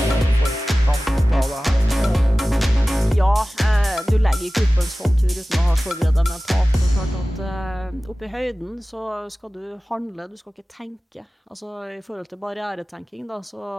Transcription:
Already playing: A1 D4 G4 C5 E5, downlifter
0.10 snare, high woodblock, shaker
0.21 kick, closed hi-hat, shaker
0.35 snare
0.45 closed hi-hat, open hi-hat, high woodblock, shaker
0.59 shaker
0.69 kick, snare, clap, closed hi-hat, shaker
0.94 closed hi-hat, open hi-hat, shaker
1.07 A1, shaker
1.18 kick, closed hi-hat, shaker
1.42 closed hi-hat, open hi-hat, shaker
1.56 shaker
1.66 A1, kick, snare, clap, closed hi-hat, shaker
1.80 shaker
1.90 clap, closed hi-hat, open hi-hat, shaker
2.04 snare, high woodblock, shaker
2.15 A1, kick, open hi-hat, shaker
2.39 A1, closed hi-hat, open hi-hat, high woodblock, shaker
2.52 snare, shaker
2.63 A1, kick, snare, clap, closed hi-hat, shaker
2.77 snare
2.87 A1, closed hi-hat, open hi-hat, shaker
3.01 shaker
3.11 kick, shaker
3.36 open hi-hat, shaker
3.49 shaker
3.59 kick, clap, shaker
3.74 shaker
3.84 open hi-hat, shaker
3.98 high woodblock, shaker
4.08 kick, shaker
4.33 open hi-hat, high woodblock, shaker
4.46 shaker
4.56 kick, clap, shaker
4.81 open hi-hat, shaker
4.95 shaker
5.05 kick, shaker
5.19 shaker
5.29 open hi-hat, shaker
5.43 shaker
5.53 kick, clap, shaker
5.67 shaker
5.77 clap, open hi-hat, shaker
5.91 high woodblock, shaker
6.02 kick, shaker
6.15 shaker
6.26 open hi-hat, high woodblock, shaker
6.39 shaker
6.49 kick, clap, shaker
6.74 kick, crash, impact

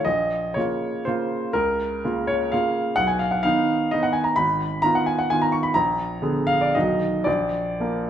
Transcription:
0.05 A#1 D#5
0.54 C#3 A#3 F4 C#5
1.05 C#3 A#3 F4 C5
1.53 C#2 A#4
2.04 C#3 A#3 F4
2.27 C#5
2.52 C#3 A#3 F4 F5
2.96 B1 F#5
3.07 G#5
3.19 F5
3.31 F#5
3.43 D#3 B3 D#4 F5
3.91 D#3 B3 D#4 D#5
4.03 F#5
4.13 G#5
4.24 A#5
4.36 G#1 B5
4.82 D#3 B3 F4 A#5
4.95 F#5
5.06 G#5
5.19 F#5
5.30 D#3 B3 F4 G#5
5.42 A#5
5.52 C#6
5.63 B5
5.74 A#1 A#5
6.22 D3 B3 G#4
6.47 F5
6.61 D5
6.75 B1 D#3 D#4 F#4 D#5
7.24 A#1 D5
7.80 F3 A#3 A#4

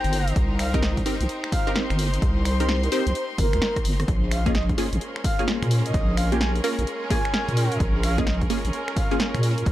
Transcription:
Already playing: D#4 G4 A#4 C5 G5 A#5 C6
0.04 G1, closed hi-hat
0.13 open hi-hat
0.28 closed hi-hat
0.36 C2, kick, closed hi-hat
0.59 F5, finger snap, open hi-hat
0.74 C4 D#4 G4 A#4 D#5, kick, closed hi-hat
0.83 D#5, snare
0.97 kick, closed hi-hat
1.06 C4 D#4 G4 A#4, open hi-hat
1.21 C2, closed hi-hat
1.29 closed hi-hat
1.44 finger snap
1.51 F5 C6, kick, open hi-hat
1.67 C4 D#4 G4 A#4, closed hi-hat
1.76 snare
1.90 G1, finger snap, closed hi-hat
1.99 open hi-hat
2.14 closed hi-hat
2.22 C2, kick, closed hi-hat
2.45 C5, finger snap, open hi-hat
2.60 C4 D#4 G4 A#4, closed hi-hat
2.69 snare
2.83 A#4, closed hi-hat
2.92 C4 D#4 G4 A#4 C5, open hi-hat
3.07 C2 C5, closed hi-hat
3.15 C5, closed hi-hat
3.38 G1 A#4, kick, open hi-hat
3.53 D#2, finger snap, closed hi-hat
3.62 cross-stick, snare
3.76 kick, cross-stick, closed hi-hat
3.85 G1, open hi-hat
4.00 cross-stick, closed hi-hat
4.08 A#1 G#3 C#4 F4 C6, kick, closed hi-hat
4.31 F5, finger snap, open hi-hat
4.46 A#3 C#4 F4 G#4 D#5, kick, closed hi-hat
4.55 D#5, snare
4.69 kick, closed hi-hat
4.78 A#3 C#4 F4 G#4, open hi-hat
4.93 A#1 A#4, closed hi-hat
5.01 closed hi-hat
5.16 finger snap
5.24 F5, kick, open hi-hat
5.39 A#3 C#4 F4 G#4, closed hi-hat
5.48 snare
5.62 A#2, finger snap, closed hi-hat
5.71 open hi-hat
5.86 D#5, closed hi-hat
5.94 A#1, kick, closed hi-hat
6.17 F5, finger snap, open hi-hat
6.32 A#3 C#4 F4 G4 G#5, closed hi-hat
6.41 G#5, snare
6.55 closed hi-hat
6.64 A#3 C#4 F4 A#4, open hi-hat
6.79 A#1, closed hi-hat
6.87 closed hi-hat
7.10 A#3 C#4 F4 G#4 G#5, kick, open hi-hat
7.25 finger snap, closed hi-hat
7.34 snare
7.48 A#2, closed hi-hat
7.57 open hi-hat
7.72 closed hi-hat
7.80 A#1, kick, closed hi-hat
8.03 F5, finger snap, open hi-hat
8.18 A#3 C#4 F4 G#4 D#5, kick, closed hi-hat
8.27 D#5, snare
8.41 kick, closed hi-hat
8.50 A#3 C#4 F4 G#4, open hi-hat
8.65 A#1, closed hi-hat
8.73 closed hi-hat
8.88 finger snap
8.96 F5, kick, open hi-hat
9.11 A#3 C#4 F4 G#4, closed hi-hat
9.20 snare
9.35 A#2, finger snap, closed hi-hat
9.43 open hi-hat
9.58 closed hi-hat
9.66 A#1, kick, closed hi-hat

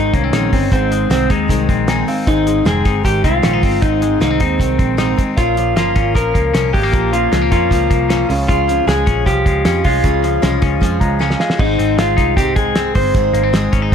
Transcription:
Already playing: G#1 G#2 D#3 G#3 C4 D#4 G#4 C5
0.14 C2 A#3 C#4, kick, closed hi-hat
0.24 C4
0.33 A#1 G#2 D#3 G#3 C4 D#4 G#4, snare, closed hi-hat
0.52 G1 G#3 C4 D#4 G#4, kick, open hi-hat
0.71 G#1 G#2 D#3 G#3 C4 D#4 G#4, kick, closed hi-hat
0.90 G#3 C4 D#4 G#4, closed hi-hat
1.10 C2 G#2 D#3 G#3 C4 D#4 G#4, snare, closed hi-hat
1.29 D#2 G#3 C4 D#4 G#4, kick, closed hi-hat
1.48 C2 D#3 G#3 C4 D#4 G#4, kick, closed hi-hat
1.69 A#1 C4, kick, closed hi-hat
1.87 G#2 D#3 G#3 C4 D#4 G#4 G#5, snare, closed hi-hat
2.07 G#3 C4 D#4 G#4 F5, open hi-hat
2.26 G#1 G#2 D#3 G#3 C4 D#4 G#4, kick, closed hi-hat
2.46 G#3 C4 D#4 G#4, closed hi-hat
2.65 F1 G#2 D#3 G#3 C4 D#4 G#4, snare, closed hi-hat
2.84 G1 G#3 C4 D#4 G#4, kick, snare, closed hi-hat
3.03 G#1 D#3 G#3 C4 D#4 G4 G#4, kick, closed hi-hat
3.24 C2 C4 F4, kick, closed hi-hat
3.42 A#1 G#2 D#3 G#3 C4 C#4 D#4 G#4, snare, closed hi-hat
3.53 D#4
3.61 G1 G#3 C4 D#4 G#4, kick, open hi-hat
3.82 G#1 G#2 D#3 G#3 C4 D#4 G#4, kick, closed hi-hat
4.01 G#3 C4 D#4 G#4, closed hi-hat
4.20 C2 G#2 D#3 G#3 A#3 C4 D#4 G#4, snare, closed hi-hat
4.31 C4
4.40 D#2 G#3 C4 D#4 G#4, kick, closed hi-hat
4.59 C2 D#3 G#3 C4 D#4 G#4, kick, closed hi-hat
4.79 A#1 C4, kick, closed hi-hat
4.97 G#2 D#3 G#3 C4 D#4 G#4, snare, closed hi-hat
5.16 G#3 C4 D#4 G#4, kick, closed hi-hat
5.37 A#1 A#2 F3 A#3 C#4 F4 A#4, kick, closed hi-hat
5.56 F3 A#3 C#4 F4 A#4, closed hi-hat
5.76 G1 A#2 F3 A#3 C#4 F4 A#4, snare, closed hi-hat
5.95 G#1 A#3 C#4 F4 A#4, kick, closed hi-hat
6.15 A#1 F3 A#3 C#4 F4 A#4, kick, closed hi-hat
6.34 C#2 A#3, kick, closed hi-hat
6.53 C2 A#2 F3 A#3 C#4 F4 A#4, snare, closed hi-hat
6.73 G#1 G#3 A#3 C#4 F4 G4 A#4, kick, open hi-hat
6.83 A#3
6.92 A#1 A#2 F3 A#3 C#4 F4 A#4, kick, closed hi-hat
7.12 F3 A#3 C#4 F4 A#4, closed hi-hat
7.32 C#2 A#2 F3 G#3 A#3 C#4 F4 A#4, snare, closed hi-hat
7.41 A#3
7.51 F2 A#3 C#4 F4 A#4, kick, closed hi-hat
7.71 C#2 F3 A#3 C#4 F4 A#4, kick, closed hi-hat
7.90 C2 A#3, kick, closed hi-hat
8.09 A#2 F3 A#3 C#4 F4 A#4, snare, closed hi-hat
8.29 C#2 C#3 G#3 C#4 F4 G#4, open hi-hat
8.48 C#3 G#3 C#4 F4 G#4, kick, closed hi-hat
8.67 F3 C#4 F4 G#4, closed hi-hat
8.87 C#2 C#3 G#3 C#4 F4 G#4, snare, closed hi-hat
9.06 A#1 C#4 F4 G#4, kick, closed hi-hat
9.26 C2 F3 G#3 C#4 F4 G4, kick, closed hi-hat
9.46 C#2 G#3, kick, closed hi-hat
9.65 F2 C#3 G#3 C#4 F4 G#4, snare, closed hi-hat
9.84 C2 G#3 C#4 F4 G#4, kick, open hi-hat
10.04 C#2 C#3 G#3 C#4 F4 G#4, kick, closed hi-hat
10.22 F3 C#4 F4 G#4, closed hi-hat
10.42 C2 C#3 G#3 C#4 F4 G#4, snare, closed hi-hat
10.61 C#2 C#4 F4 G#4, kick, snare, closed hi-hat
10.81 F2 F3 G#3 C#4 F4 G#4, kick, closed hi-hat
11.00 C#2 G#3 A#5, kick, closed hi-hat
11.19 C#3 G#3 C#4 F4 G#4 G#5, snare
11.30 snare
11.39 G#3 C#4 F4 G#4 F5, snare
11.50 snare
11.58 G#1 G#2 D#3 G#3 C4 D#4 G#4, kick, crash
11.79 G#1 C4, closed hi-hat
11.98 G#3 C4 D#4 F4 G#4, snare, closed hi-hat
12.17 C2 D#4, kick, snare, closed hi-hat
12.36 G#2 D#3 G#3 C4 D#4 G4 G#4, kick, closed hi-hat
12.56 G#3 G#4, kick, closed hi-hat
12.75 G#3 C4 D#4 G#4, snare, closed hi-hat
12.95 G1 G#3 C4 D#4 G#4 C5, kick, open hi-hat
13.14 G#1 G#2 D#3 G#3 C4 D#4 G#4, kick, closed hi-hat
13.33 G#1 A#3, closed hi-hat
13.43 C4
13.53 G#3 C4 D#4 G#4, snare, closed hi-hat
13.72 G#1 C#4, kick, closed hi-hat
13.82 D#4

